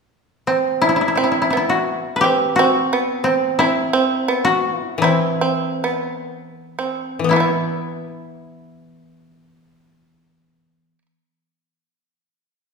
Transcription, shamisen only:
1.17 1.54 C4 medium
1.53 2.23 B3 soft
2.24 2.58 C4 soft
2.59 2.93 C4 medium
2.93 3.61 B3 medium
3.60 3.92 C4 medium
3.93 4.28 C4 medium
4.28 5.01 B3 medium
5.04 5.40 C4 medium
5.41 5.83 C4 medium
5.84 6.79 B3 medium
6.79 7.32 C4 soft
7.33 10.98 E3 soft
7.33 11.02 B3 soft
7.40 11.06 E4 soft

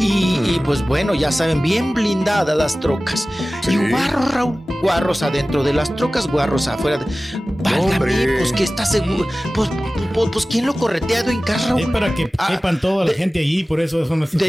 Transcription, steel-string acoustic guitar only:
0.00 0.15 D4 medium
0.22 0.41 C4 medium
0.48 0.68 E4 medium
0.76 0.95 C4 medium
1.03 1.22 A3 medium
1.30 1.48 B3 medium
1.55 1.74 D4 medium
1.81 2.00 E4 medium
2.09 2.27 D4 medium
2.33 2.52 C4 medium
2.60 2.79 E4 medium
2.88 3.06 C4 medium
3.13 3.32 A3 medium
3.40 3.59 B3 medium
3.67 3.85 C4 medium
3.92 4.11 E4 medium
4.19 4.38 D4 medium
4.43 4.63 C4 medium
4.68 4.88 E4 medium
4.96 5.15 C4 medium
5.21 5.41 A3 medium
5.49 5.68 B3 medium
5.75 5.95 D4 medium
6.02 6.21 E4 medium
6.28 6.47 D4 medium
6.53 6.73 C4 medium
6.79 6.99 E4 medium
7.07 7.26 C4 medium
7.34 7.53 A3 medium
7.60 7.79 B3 medium
7.87 muted steel-string acoustic guitar stroke medium
8.13 8.32 E4 medium
8.40 8.59 D4 medium
8.64 8.83 C4 medium
8.91 9.10 E4 medium
9.18 9.37 C4 medium
9.44 9.63 A3 medium
9.71 9.90 B3 medium
9.95 10.15 D4 medium
10.24 10.42 E4 medium
10.49 10.68 D4 medium
10.76 10.95 C4 medium
11.02 11.21 E4 medium
11.29 11.48 C4 medium
11.54 11.74 A3 medium
11.80 12.00 B3 medium
12.06 12.26 C4 medium

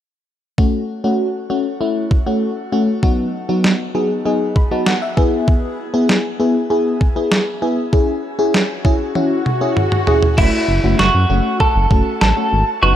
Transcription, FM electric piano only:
0.58 0.81 A3 medium
0.58 0.81 C#4 medium
0.58 0.81 F#4 medium
1.04 1.27 A3 medium
1.04 1.27 C#4 medium
1.04 1.27 F#4 medium
1.50 1.65 A3 medium
1.50 1.65 C#4 medium
1.50 1.65 F#4 medium
1.81 2.04 A3 medium
1.81 2.04 C#4 medium
1.81 2.04 E4 medium
2.26 2.50 A3 medium
2.26 2.50 C#4 medium
2.26 2.50 F#4 medium
2.72 2.88 A3 medium
2.72 2.88 C#4 medium
2.72 2.88 F#4 medium
3.03 3.26 F#3 medium
3.03 3.26 B3 medium
3.03 3.26 D#4 medium
3.03 3.26 F#4 medium
3.49 3.72 F#3 medium
3.49 3.72 B3 medium
3.49 3.72 D#4 medium
3.49 3.72 F#4 medium
3.95 4.10 F#3 medium
3.95 4.10 B3 medium
3.95 4.10 D#4 medium
3.95 4.10 G#4 medium
4.25 4.48 F#3 medium
4.25 4.48 B3 medium
4.25 4.49 D#4 medium
4.25 4.48 G#4 medium
4.56 4.70 B5 medium
4.71 4.94 F#3 medium
4.71 4.94 B3 medium
4.71 4.94 D#4 medium
4.71 4.94 F#4 medium
4.71 4.86 A5 medium
4.87 5.01 F#5 medium
5.02 5.45 E5 medium
5.17 5.78 B3 medium
5.17 5.78 E4 medium
5.17 5.78 G#4 medium
5.94 6.17 B3 medium
5.94 6.17 E4 medium
5.94 6.17 G#4 medium
6.40 6.55 B3 medium
6.40 6.55 E4 medium
6.40 6.55 G#4 medium
6.70 6.93 B3 medium
6.70 6.93 E4 medium
6.70 6.93 G#4 medium
7.16 7.39 B3 medium
7.16 7.39 E4 medium
7.16 7.39 G#4 medium
7.62 7.78 B3 medium
7.62 7.77 E4 medium
7.62 7.78 G#4 medium
7.93 8.16 C#4 medium
7.93 8.16 E4 medium
7.93 8.16 G#4 medium
8.39 8.62 C#4 medium
8.39 8.62 E4 medium
8.39 8.62 G#4 medium
8.85 9.00 C#4 medium
8.85 9.00 E4 medium
8.85 9.00 G#4 medium
9.15 9.38 C#4 medium
9.15 9.38 E4 medium
9.15 9.38 F#4 medium
9.61 9.84 C#4 medium
9.61 9.84 E4 medium
9.61 9.84 G#4 medium
10.07 10.23 C#4 medium
10.07 10.23 E4 medium
10.07 10.22 G#4 medium
10.38 10.61 A3 medium
10.38 10.61 C#4 medium
10.38 10.61 F#4 medium
10.84 11.07 A3 medium
10.84 11.07 C#4 medium
10.84 11.07 F#4 medium
11.30 11.60 A3 medium
11.30 11.60 C#4 medium
11.30 11.60 F#4 medium
11.91 12.14 A3 medium
11.91 12.14 C#4 medium
11.91 12.14 F#4 medium
12.37 12.60 A3 medium
12.37 12.60 C#4 medium
12.37 12.60 F#4 medium
12.83 12.95 B3 medium
12.83 12.95 D#4 medium
12.83 12.95 F#4 medium

